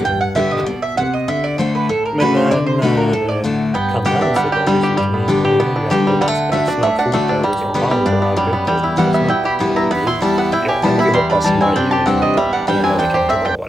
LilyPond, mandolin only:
\new Staff \with { instrumentName = "Mandolin" } { \time 4/4 \key g \major \tempo 4 = 195 g''8 fis''8 e''8 ees''8 d''8 e''8 fis''8 ees''8 | e''8 d''8 c''8 b'8 a'8 bes'8 b'8 c''8 | d''8 c''8 b'8 bes'8 a'8 d''8 r4 | g''4 fis''8 e''8 fis''8 g''8 r4 |
r1 | fis''4 e''8 d''8 e''8 fis''8 r4 | r1 | g''4 fis''8 e''8 g''8 b''8 r8 bes''8 |
b''8 c'''8 a''8 fis''8 g''8 aes''8 a''8 b''8 | c'''8 b''8 a''8 aes''8 g''8 a''8 fis''8 ees''8 | e''8 fis''8 g''8 aes''8 g''8 c''8 e''8 g''8 | }